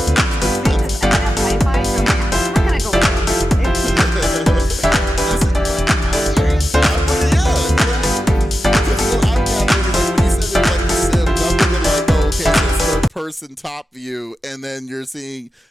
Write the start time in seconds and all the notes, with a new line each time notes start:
Already playing: D3 C4 D4 F4 B4
0.07 D2, closed hi-hat
0.18 kick, clap, closed hi-hat
0.31 closed hi-hat
0.42 G1 G2 B3 F4 G4 B4, open hi-hat
0.55 closed hi-hat
0.65 G1 G2 B3 F4 G4 A4, kick, closed hi-hat
0.79 closed hi-hat
0.89 open hi-hat
1.03 G1 G2 B3 F4 G4 D5, closed hi-hat
1.13 G2 B3 F4 G4 A4, kick, clap, closed hi-hat
1.26 closed hi-hat
1.37 G2 B3 F4 G4 A4, open hi-hat
1.50 G1, closed hi-hat
1.61 kick, closed hi-hat
1.74 G2 B3 F4 G4 B4, closed hi-hat
1.84 open hi-hat
1.98 G1, closed hi-hat
2.08 kick, clap, closed hi-hat
2.22 closed hi-hat
2.32 F1 F3 E4 F4 G4 C5, open hi-hat
2.45 closed hi-hat
2.56 F1 F3 E4 F4 G4 A4, kick, closed hi-hat
2.69 closed hi-hat
2.80 open hi-hat
2.93 F1 F3 E4 F4 G4 D5, closed hi-hat
3.03 F3 E4 F4 G4 A4, kick, clap, closed hi-hat
3.17 closed hi-hat
3.27 F3 E4 F4 G4 A4, open hi-hat
3.41 F1, closed hi-hat
3.51 kick, closed hi-hat
3.64 F3 E4 F4 G4 C5, closed hi-hat
3.75 open hi-hat
3.88 F1, closed hi-hat
3.99 kick, clap, closed hi-hat
4.12 closed hi-hat
4.22 E1 E3 D4 E4 G4 D5, open hi-hat
4.36 closed hi-hat
4.46 E1 E3 D4 E4 G4 B4, kick, closed hi-hat
4.60 open hi-hat
4.70 open hi-hat
4.83 E1 E3 D4 E4 G4 E5, closed hi-hat
4.94 E3 D4 E4 B4, kick, clap, closed hi-hat
5.07 closed hi-hat
5.18 E3 D4 E4 G4 B4, open hi-hat
5.31 E1, closed hi-hat
5.41 kick, closed hi-hat
5.55 E3 D4 E4 G4 D5, closed hi-hat
5.65 open hi-hat
5.79 E1, closed hi-hat
5.89 kick, clap, closed hi-hat
6.02 E1, closed hi-hat
6.13 D3 D4 E4 G4 D5, open hi-hat
6.26 G1, closed hi-hat
6.37 D2 D3 C4 D4 F4 A4, kick, closed hi-hat
6.50 closed hi-hat
6.60 open hi-hat
6.74 D2 D3 C4 D4 F4 C5, closed hi-hat
6.84 D3 C4 D4 A4, kick, clap, closed hi-hat
6.98 closed hi-hat
7.08 D3 C4 D4 F4 A4, open hi-hat
7.22 D2, closed hi-hat
7.32 kick, closed hi-hat
7.45 D3 C4 D4 F4 B4, closed hi-hat
7.56 open hi-hat
7.69 D2, closed hi-hat
7.80 kick, clap, closed hi-hat
7.93 closed hi-hat
8.03 G1 G2 B3 F4 G4 B4, open hi-hat
8.17 closed hi-hat
8.27 G1 G2 B3 F4 G4 A4, kick, closed hi-hat
8.41 closed hi-hat
8.51 open hi-hat
8.64 G1 G2 B3 F4 G4 D5, closed hi-hat
8.75 G2 B3 F4 G4 A4, kick, clap, closed hi-hat
8.88 closed hi-hat
8.99 G2 B3 F4 G4 A4, open hi-hat
9.12 G1, closed hi-hat
9.22 kick, closed hi-hat
9.36 G2 B3 F4 G4 B4, closed hi-hat
9.46 open hi-hat
9.60 G1, closed hi-hat
9.70 kick, clap, closed hi-hat
9.84 closed hi-hat
9.94 F1 F3 E4 F4 G4 C5, open hi-hat
10.07 closed hi-hat
10.18 F1 F3 E4 F4 G4 A4, kick, closed hi-hat
10.31 closed hi-hat
10.42 open hi-hat
10.55 F1 F3 E4 F4 G4 D5, closed hi-hat
10.65 F3 E4 F4 A4, kick, clap, closed hi-hat
10.79 closed hi-hat
10.89 F3 E4 F4 G4 A4, open hi-hat
11.03 F1, closed hi-hat
11.13 kick, closed hi-hat
11.26 F3 E4 F4 G4 C5, closed hi-hat
11.37 open hi-hat
11.50 F1, closed hi-hat
11.61 kick, clap, closed hi-hat
11.74 closed hi-hat
11.84 E1 E3 D4 E4 G4 D5, open hi-hat
11.98 closed hi-hat
12.08 E1 E3 D4 E4 G4 B4, kick, closed hi-hat
12.22 closed hi-hat
12.32 open hi-hat
12.45 E1 E3 D4 E4 G4 E5, closed hi-hat
12.56 E3 D4 G4 B4, kick, clap, closed hi-hat
12.69 closed hi-hat
12.80 E3 D4 E4 G4 B4, open hi-hat
12.93 E1, closed hi-hat
13.03 kick, closed hi-hat